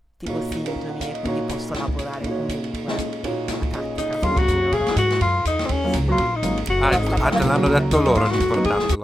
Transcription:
0.25 A#2 A#3 D#4 F4, kick, ride
0.29 F#4 C#5
0.51 kick, hi-hat pedal, ride
0.65 A#3 C#4 D#4 F4 A#4, ride
0.76 kick
0.89 F#5
1.00 F5, kick, hi-hat pedal, ride
1.14 D#5, ride
1.24 A#2 A#3 D#4 F4 F#4, kick, ride
1.29 C#5
1.49 kick, hi-hat pedal, ride
1.74 kick, snare, ride
1.88 kick
1.99 kick, hi-hat pedal, ride
2.13 ride
2.20 A#2 A#3, kick, ride
2.25 D#4 F4 F#4
2.31 C#5
2.49 kick, hi-hat pedal, ride
2.64 ride
2.74 kick, ride
2.87 C#4 F4 G#4 D#5, snare
2.98 kick, hi-hat pedal, ride
3.13 ride
3.23 A#2 A#3 D#4 F4 F#4 C#5, kick, ride
3.48 kick, snare, hi-hat pedal, ride
3.62 kick, ride
3.73 C#4 F4 G#4 D#5, kick, ride
3.98 D#4, kick, hi-hat pedal, ride
4.12 ride
4.22 D#2 F#3 A#3 C#4 F4 F5, kick, ride
4.37 F#4, kick, ride
4.48 F#2, hi-hat pedal
4.72 A#2 G#4, kick, ride
4.80 F#2
4.86 D#2, snare, ride
4.96 G#2 F#4, kick, hi-hat pedal, ride
5.10 snare, ride
5.21 F#2 F4, kick, ride
5.45 E2 D#4, kick, hi-hat pedal, ride
5.59 snare, ride
5.66 D#2 C4, kick, ride
5.71 C#4
5.84 F#3 A#3 C#4 F4
5.93 C#2, kick, hi-hat pedal, ride
6.08 F#3 A#3 C#4 F4 F#4
6.18 A#1, kick, ride
6.36 D#4
6.43 G#1 F#3 A#3 C#4 F4, kick, hi-hat pedal, ride
6.58 ride
6.67 F#1 F#4, kick, ride
6.92 G#1 D#4, kick, hi-hat pedal, ride
7.06 ride
7.17 A#1, kick, ride
7.31 F#3 A#3 C#4 F4, muted upright bass stroke, snare
7.41 B1, kick, hi-hat pedal, ride
7.56 F#3 A#3 C#4 F#4, ride
7.66 C#2, kick, ride
7.91 D#2 D#4, kick, hi-hat pedal, ride
8.05 F#3 A#3 B3 D#4, ride
8.15 G#2 F4, kick, ride
8.24 snare
8.31 F#4, snare
8.40 F#2, kick, hi-hat pedal, ride
8.54 F#3 A#3 B3 D#4, ride
8.64 F2 G#4, kick, ride
8.79 snare
8.89 D#2 F#4, kick, hi-hat pedal, ride

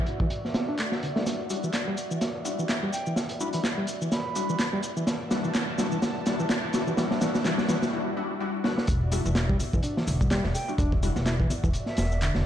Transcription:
Already playing: G3 D4 E4 F#4 D5 E5 F#5
0.06 closed hi-hat
0.20 E3, kick
0.30 closed hi-hat
0.45 snare
0.54 B3, snare, closed hi-hat
0.69 D4
0.78 A3, clap, closed hi-hat
0.92 snare
1.03 D3, closed hi-hat
1.16 G3 A3 D4 E4 F#4, snare
1.26 snare, closed hi-hat, shaker
1.50 G3 D4 E4 F#4, closed hi-hat, shaker
1.64 E3, shaker
1.73 snare, clap, closed hi-hat, shaker
1.88 G3
1.97 closed hi-hat, shaker
2.11 E3, shaker
2.21 snare, closed hi-hat, shaker
2.45 G3 D4 E4 F#4, closed hi-hat, shaker
2.59 E3, shaker
2.69 snare, clap, closed hi-hat, shaker
2.83 G3
2.93 G5, closed hi-hat, shaker
3.06 E3, shaker
3.16 snare, closed hi-hat, shaker
3.29 closed hi-hat
3.40 G3 D4 E4 F#4 B5, shaker
3.53 E3 B5, closed hi-hat, shaker
3.64 snare, clap, closed hi-hat, shaker
3.78 G3
3.87 closed hi-hat, shaker
4.02 E3, shaker
4.12 B5, snare, closed hi-hat, shaker
4.35 G3 D4 E4 F#4, closed hi-hat, shaker
4.49 E3, shaker
4.59 snare, clap, closed hi-hat, shaker
4.73 G3
4.83 closed hi-hat, shaker
4.97 E3, shaker
5.07 A5, snare, closed hi-hat, shaker
5.30 G3 D4 E4 F#4, snare, closed hi-hat, shaker
5.44 E3, shaker
5.54 snare, clap, closed hi-hat, shaker
5.78 G3 D4 E4 F#4, snare, closed hi-hat, shaker
5.92 E3, shaker
6.02 snare, closed hi-hat, shaker
6.26 G3 D4 E4 F#4, snare, closed hi-hat, shaker
6.40 E3, shaker
6.49 snare, clap, closed hi-hat, shaker
6.73 G3 D4 E4 F#4, snare, closed hi-hat, shaker
6.87 E3, shaker
6.97 E3 G3 D4 E4 F#4, snare, closed hi-hat, shaker
7.11 snare
7.21 E3 G3 D4 E4 F#4, snare, closed hi-hat, shaker
7.35 snare, shaker
7.45 E3 G3 D4 E4 F#4, snare, clap, closed hi-hat, shaker
7.58 snare, shaker
7.68 E3 G3 D4 E4 F#4, snare, closed hi-hat, shaker
7.82 snare, shaker
7.93 G3 D4 E4 F#4
8.17 G3 D4 E4 F#4
8.40 G3 D4 E4 F#4
8.64 G3 D4 E4 F#4, snare
8.78 snare
8.87 E1 F#4 D5 E5, kick, closed hi-hat, shaker
9.12 G3 D4 E4 F#4, closed hi-hat, open hi-hat, high bongo, shaker
9.26 E1 E3, shaker
9.35 snare, clap, closed hi-hat, shaker
9.49 G3, kick
9.59 closed hi-hat, open hi-hat, high conga, shaker
9.73 E1 E3, kick, high bongo, shaker
9.83 D4, closed hi-hat, shaker
9.97 E3, snare
10.07 E1 D3, closed hi-hat, open hi-hat, shaker
10.21 G3, kick, shaker
10.31 G3, snare, clap, closed hi-hat, shaker
10.44 E1, snare
10.54 G5, closed hi-hat, open hi-hat, high bongo, shaker
10.68 G3 D4 E4 F#4, shaker
10.78 E1 D4, kick, closed hi-hat, shaker
10.92 kick
11.03 G3 D4 E4 F#4, closed hi-hat, open hi-hat, high bongo, shaker
11.16 E1, snare, shaker
11.26 E4, snare, clap, closed hi-hat, shaker
11.40 E3, kick
11.50 closed hi-hat, open hi-hat, high conga, shaker
11.64 E1 E3, kick, high bongo, shaker
11.73 closed hi-hat, shaker
11.86 E5, snare
11.97 E1, snare, closed hi-hat, open hi-hat, shaker
12.12 shaker
12.21 D3, clap, closed hi-hat, shaker
12.35 E1, snare

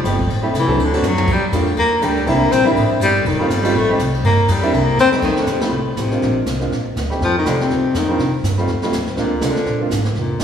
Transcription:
0.04 G1 G3 A3 C4 D#4 G4, kick, hi-hat pedal, ride
0.19 kick, ride
0.29 A1, kick, ride
0.42 G3 A3 C4 E4 G4
0.54 C2, kick, snare, hi-hat pedal, ride
0.59 E3
0.67 F#3 A3 C4 D4 A4, kick, ride
0.79 D2, kick, ride
0.84 D3
0.93 F#3 A3 C4 D4 F#4, ride
1.02 F#2, hi-hat pedal, high tom
1.07 F#3
1.18 high tom
1.28 G2, kick, crash
1.32 G3
1.52 F2 G3 A3 A#3 D4 F4, kick, hi-hat pedal, ride
1.67 ride
1.77 D#2 A#3, kick, ride
2.01 D2 G3 A3 A#3 D4 G4, kick, hi-hat pedal, ride
2.17 ride
2.26 C2 G3 A#3 C4 D4 E4, kick, ride
2.51 A#1 C4, kick, hi-hat pedal, ride
2.64 G3 A#3 C4 D4 E4, ride
2.76 A1, kick, ride
2.89 muted upright bass stroke
3.00 G1 G3, kick, hi-hat pedal, ride
3.15 ride
3.25 F1 D#3, kick, ride
3.39 G3 A3 C4 D#4 F4, muted upright bass stroke
3.49 G1 G3, kick, hi-hat pedal, ride
3.63 G3 A3 C4 D#4 F4, ride
3.74 A1 A3, kick
3.88 G3 A3 C4 D#4 G4
3.99 C2, kick, hi-hat pedal, ride
4.14 ride
4.24 G2 A#3, kick, ride
4.48 F2, kick, hi-hat pedal, ride
4.52 G3
4.62 G3 A#3 C4 D4 E4, ride
4.73 C2 A#3, kick, ride
4.97 E2 C4, snare, hi-hat pedal
5.11 G3 A3 C4 D#4 G4, muted upright bass stroke, snare
5.22 F2 D#3, brush sweep, kick, snare, crash
5.36 D3, muted upright bass stroke, snare
5.46 D#2, kick, snare, hi-hat pedal
5.51 C3
5.61 A2 G3 A3 C4 D#4 F4, snare, ride
5.71 C2, brush sweep
5.97 A1 C3, kick, snare, hi-hat pedal
6.11 G#3 A#3 C4 D4 F4, snare
6.21 A#1, brush sweep, kick, snare
6.46 C2, kick, snare, hi-hat pedal
6.60 G#3 A#3 C4 D4 F4, snare
6.71 A#1, brush sweep, kick, snare
6.96 D2, kick, snare, hi-hat pedal
7.10 G3 A3 C4 D#4 G4, snare
7.21 F2 F3, brush sweep, kick, snare
7.38 D#3
7.45 C2 D3 G3 A3 C4 D#4 F4, kick, snare, hi-hat pedal
7.60 C3, snare
7.70 D#2, brush sweep, kick, snare
7.83 muted upright bass stroke
7.94 F2 D#3, kick, snare, hi-hat pedal
8.08 G3 A#3 C4 D4 F4
8.19 C3, brush sweep, kick, snare
8.43 G2, kick, snare, hi-hat pedal
8.57 G3 A3 C4 D#4 F4, snare
8.67 F2, brush sweep, kick, snare
8.81 G3 A3 C4 D#4 F4, muted upright bass stroke, snare
8.92 D#2, kick, snare, hi-hat pedal
9.06 snare
9.16 D2 A#2 G#3 A#3 C4 D4 F4, brush sweep, kick, snare
9.41 C2 D3 G#3 A#3 C4 D4 F4, kick, snare, hi-hat pedal
9.55 muted upright bass stroke, snare
9.66 A#1, brush sweep, kick, snare
9.80 G#3 A#3 C4 D4 F4
9.91 G#1, kick, snare, hi-hat pedal
10.05 snare
10.15 F1, brush sweep, kick, snare
10.20 A#2
10.39 G1 G#3 A#3 C4 D4, kick, snare, hi-hat pedal

